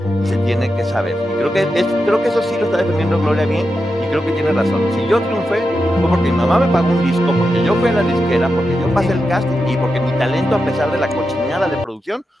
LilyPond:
<<
  \new Staff \with { instrumentName = "Violin section" } { \time 4/4 \key g \minor \tempo 4 = 82 << { d''1 | c''1~ | c''1 | d''1 | } \\ { bes'1~ | bes'1 | bes'1 | g'1 | } >> }
  \new Staff \with { instrumentName = "Felt piano" } { \time 4/4 \key g \minor \tuplet 3/2 { g,8 bes8 d''8 f''8 bes'8 f'8 d8 bes8 d''8 f''8 bes'8 f'8 } | \tuplet 3/2 { g,8 bes8 c''8 e''8 bes'8 e'8 g8 bes8 c''8 e''8 bes'8 e'8 } | \tuplet 3/2 { f,8 bes8 c''8 f''8 bes'8 f'8 c8 bes8 c''8 f''8 bes'8 f'8 } | \tuplet 3/2 { c,8 c'8 d''8 ees'8 c''8 ees'8 g,8 c'8 d''8 ees'8 c''8 ees'8 } | }
  \new Staff \with { instrumentName = "Viola section" } { \time 4/4 \key g \minor << { f'1 | e'1 | f'1 | ees'2.~ ees'8. r16 | } \\ { bes1 | c'1~ | c'1 | c'2.~ c'8. r16 | } >> }
  \new Staff \with { instrumentName = "Harp" } { \time 4/4 \key g \minor <g, d' f' bes'>1 | <g, c' e' bes'>1 | <f, c' f' bes'>1 | <c c' ees' d''>1 | }
  \new Staff \with { instrumentName = "Cello section" } { \clef bass \time 4/4 \key g \minor g,1~ | g,1 | f,1 | c2.~ c8. r16 | }
>>